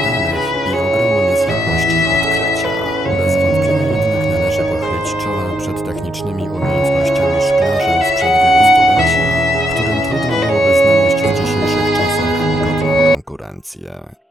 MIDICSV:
0, 0, Header, 1, 3, 480
1, 0, Start_track
1, 0, Key_signature, 4, "minor"
1, 0, Tempo, 752823
1, 949, Time_signature, 3, 2, 24, 8
1, 1436, Tempo, 802139
1, 1916, Tempo, 858369
1, 2396, Tempo, 898204
1, 3836, Tempo, 809717
1, 4316, Tempo, 784314
1, 5276, Tempo, 756620
1, 7196, Tempo, 790514
1, 7886, End_track
2, 0, Start_track
2, 0, Title_t, "Violin"
2, 0, Program_c, 0, 40
2, 0, Note_on_c, 0, 76, 83
2, 218, Note_off_c, 0, 76, 0
2, 222, Note_on_c, 0, 71, 75
2, 467, Note_on_c, 0, 73, 77
2, 477, Note_off_c, 0, 71, 0
2, 946, Note_on_c, 0, 76, 82
2, 956, Note_off_c, 0, 73, 0
2, 1670, Note_on_c, 0, 71, 68
2, 1679, Note_off_c, 0, 76, 0
2, 1913, Note_on_c, 0, 73, 71
2, 1922, Note_off_c, 0, 71, 0
2, 2392, Note_off_c, 0, 73, 0
2, 2396, Note_on_c, 0, 73, 75
2, 2879, Note_on_c, 0, 72, 58
2, 2887, Note_off_c, 0, 73, 0
2, 3367, Note_off_c, 0, 72, 0
2, 3827, Note_on_c, 0, 73, 74
2, 4435, Note_on_c, 0, 75, 68
2, 4444, Note_off_c, 0, 73, 0
2, 4552, Note_on_c, 0, 78, 78
2, 4561, Note_off_c, 0, 75, 0
2, 4680, Note_on_c, 0, 76, 80
2, 4689, Note_off_c, 0, 78, 0
2, 4800, Note_on_c, 0, 78, 95
2, 4809, Note_off_c, 0, 76, 0
2, 5275, Note_on_c, 0, 76, 78
2, 5285, Note_off_c, 0, 78, 0
2, 5992, Note_on_c, 0, 75, 82
2, 6002, Note_off_c, 0, 76, 0
2, 6114, Note_off_c, 0, 75, 0
2, 6117, Note_on_c, 0, 71, 78
2, 6186, Note_on_c, 0, 75, 62
2, 6195, Note_off_c, 0, 71, 0
2, 6230, Note_on_c, 0, 73, 92
2, 6239, Note_off_c, 0, 75, 0
2, 6706, Note_on_c, 0, 68, 91
2, 6715, Note_off_c, 0, 73, 0
2, 7678, Note_on_c, 0, 73, 106
2, 7688, Note_off_c, 0, 68, 0
2, 7886, Note_off_c, 0, 73, 0
2, 7886, End_track
3, 0, Start_track
3, 0, Title_t, "Grand piano"
3, 0, Program_c, 1, 0
3, 0, Control_c, 1, 64, 127
3, 0, Note_on_c, 1, 37, 54
3, 0, Note_on_c, 1, 44, 45
3, 0, Note_on_c, 1, 52, 43
3, 0, Note_on_c, 1, 61, 46
3, 0, Note_on_c, 1, 68, 47
3, 66, Note_off_c, 1, 61, 0
3, 103, Note_on_c, 1, 64, 46
3, 182, Note_off_c, 1, 68, 0
3, 227, Note_on_c, 1, 68, 47
3, 301, Note_off_c, 1, 64, 0
3, 344, Note_on_c, 1, 61, 44
3, 422, Note_off_c, 1, 68, 0
3, 462, Note_on_c, 1, 68, 43
3, 540, Note_off_c, 1, 61, 0
3, 580, Note_on_c, 1, 64, 47
3, 658, Note_off_c, 1, 68, 0
3, 705, Note_on_c, 1, 68, 44
3, 776, Note_off_c, 1, 64, 0
3, 819, Note_on_c, 1, 61, 44
3, 898, Note_off_c, 1, 68, 0
3, 923, Note_off_c, 1, 37, 0
3, 942, Note_on_c, 1, 33, 58
3, 944, Note_off_c, 1, 61, 0
3, 959, Control_c, 1, 64, 0
3, 960, Note_off_c, 1, 52, 0
3, 963, Note_off_c, 1, 44, 0
3, 1065, Note_on_c, 1, 40, 46
3, 1075, Control_c, 1, 64, 127
3, 1187, Note_on_c, 1, 52, 41
3, 1262, Note_off_c, 1, 40, 0
3, 1313, Note_on_c, 1, 61, 47
3, 1384, Note_off_c, 1, 52, 0
3, 1431, Note_on_c, 1, 69, 44
3, 1505, Note_off_c, 1, 61, 0
3, 1545, Note_on_c, 1, 64, 48
3, 1621, Note_off_c, 1, 69, 0
3, 1669, Note_on_c, 1, 69, 44
3, 1740, Note_off_c, 1, 64, 0
3, 1788, Note_on_c, 1, 61, 42
3, 1865, Note_off_c, 1, 69, 0
3, 1888, Note_off_c, 1, 33, 0
3, 1913, Note_off_c, 1, 61, 0
3, 1914, Note_on_c, 1, 30, 53
3, 1925, Control_c, 1, 64, 0
3, 2007, Control_c, 1, 64, 127
3, 2032, Note_on_c, 1, 42, 39
3, 2150, Note_on_c, 1, 51, 42
3, 2223, Note_off_c, 1, 42, 0
3, 2271, Note_on_c, 1, 63, 42
3, 2345, Note_off_c, 1, 51, 0
3, 2380, Note_off_c, 1, 30, 0
3, 2392, Note_on_c, 1, 32, 51
3, 2394, Note_off_c, 1, 63, 0
3, 2407, Control_c, 1, 64, 0
3, 2507, Control_c, 1, 64, 127
3, 2514, Note_on_c, 1, 39, 37
3, 2635, Note_on_c, 1, 51, 38
3, 2706, Note_off_c, 1, 39, 0
3, 2755, Note_on_c, 1, 63, 43
3, 2828, Note_off_c, 1, 51, 0
3, 2880, Note_on_c, 1, 68, 40
3, 2951, Note_off_c, 1, 63, 0
3, 3001, Note_on_c, 1, 63, 38
3, 3075, Note_off_c, 1, 68, 0
3, 3120, Note_on_c, 1, 68, 39
3, 3197, Note_off_c, 1, 63, 0
3, 3248, Note_on_c, 1, 63, 36
3, 3316, Note_off_c, 1, 68, 0
3, 3370, Note_on_c, 1, 68, 38
3, 3439, Note_off_c, 1, 63, 0
3, 3490, Note_on_c, 1, 63, 42
3, 3559, Note_off_c, 1, 68, 0
3, 3612, Note_on_c, 1, 68, 39
3, 3679, Note_off_c, 1, 63, 0
3, 3727, Note_on_c, 1, 63, 38
3, 3794, Note_off_c, 1, 68, 0
3, 3812, Note_off_c, 1, 32, 0
3, 3837, Note_off_c, 1, 63, 0
3, 3844, Control_c, 1, 64, 0
3, 3844, Note_on_c, 1, 37, 56
3, 3941, Control_c, 1, 64, 127
3, 3960, Note_on_c, 1, 61, 44
3, 4076, Note_on_c, 1, 64, 43
3, 4150, Note_off_c, 1, 61, 0
3, 4198, Note_on_c, 1, 68, 50
3, 4267, Note_off_c, 1, 64, 0
3, 4319, Note_on_c, 1, 73, 46
3, 4389, Note_off_c, 1, 68, 0
3, 4438, Note_on_c, 1, 68, 48
3, 4513, Note_off_c, 1, 73, 0
3, 4563, Note_on_c, 1, 64, 44
3, 4633, Note_off_c, 1, 68, 0
3, 4682, Note_on_c, 1, 73, 45
3, 4755, Note_off_c, 1, 64, 0
3, 4804, Note_on_c, 1, 68, 49
3, 4874, Note_off_c, 1, 73, 0
3, 4920, Note_on_c, 1, 61, 45
3, 4994, Note_off_c, 1, 68, 0
3, 5040, Note_on_c, 1, 44, 47
3, 5109, Note_off_c, 1, 61, 0
3, 5157, Note_on_c, 1, 61, 45
3, 5228, Note_off_c, 1, 44, 0
3, 5255, Note_off_c, 1, 37, 0
3, 5258, Note_on_c, 1, 28, 55
3, 5263, Note_on_c, 1, 40, 58
3, 5274, Note_off_c, 1, 61, 0
3, 5286, Control_c, 1, 64, 0
3, 5384, Note_on_c, 1, 61, 42
3, 5403, Control_c, 1, 64, 127
3, 5507, Note_on_c, 1, 64, 46
3, 5584, Note_off_c, 1, 61, 0
3, 5629, Note_on_c, 1, 68, 49
3, 5706, Note_off_c, 1, 64, 0
3, 5748, Note_on_c, 1, 64, 50
3, 5827, Note_off_c, 1, 68, 0
3, 5869, Note_on_c, 1, 61, 47
3, 5946, Note_off_c, 1, 64, 0
3, 5988, Note_on_c, 1, 52, 47
3, 6065, Note_off_c, 1, 61, 0
3, 6105, Note_on_c, 1, 64, 50
3, 6183, Note_off_c, 1, 52, 0
3, 6232, Note_on_c, 1, 68, 50
3, 6301, Note_off_c, 1, 64, 0
3, 6350, Note_on_c, 1, 61, 46
3, 6424, Note_off_c, 1, 68, 0
3, 6467, Note_on_c, 1, 52, 48
3, 6544, Note_off_c, 1, 61, 0
3, 6591, Note_on_c, 1, 61, 47
3, 6663, Note_off_c, 1, 52, 0
3, 6681, Note_off_c, 1, 28, 0
3, 6684, Note_off_c, 1, 40, 0
3, 6710, Note_on_c, 1, 32, 61
3, 6714, Note_off_c, 1, 61, 0
3, 6724, Control_c, 1, 64, 0
3, 6826, Control_c, 1, 64, 127
3, 6830, Note_on_c, 1, 59, 47
3, 6948, Note_on_c, 1, 63, 51
3, 7023, Note_off_c, 1, 59, 0
3, 7068, Note_on_c, 1, 68, 52
3, 7142, Note_off_c, 1, 63, 0
3, 7184, Note_on_c, 1, 63, 56
3, 7260, Note_off_c, 1, 68, 0
3, 7302, Note_on_c, 1, 59, 52
3, 7380, Note_off_c, 1, 63, 0
3, 7429, Note_on_c, 1, 39, 48
3, 7505, Note_off_c, 1, 59, 0
3, 7555, Note_on_c, 1, 63, 48
3, 7630, Note_off_c, 1, 39, 0
3, 7674, Note_on_c, 1, 68, 47
3, 7749, Note_off_c, 1, 63, 0
3, 7790, Note_on_c, 1, 59, 51
3, 7863, Note_off_c, 1, 68, 0
3, 7886, Note_off_c, 1, 32, 0
3, 7886, Note_off_c, 1, 59, 0
3, 7886, End_track
0, 0, End_of_file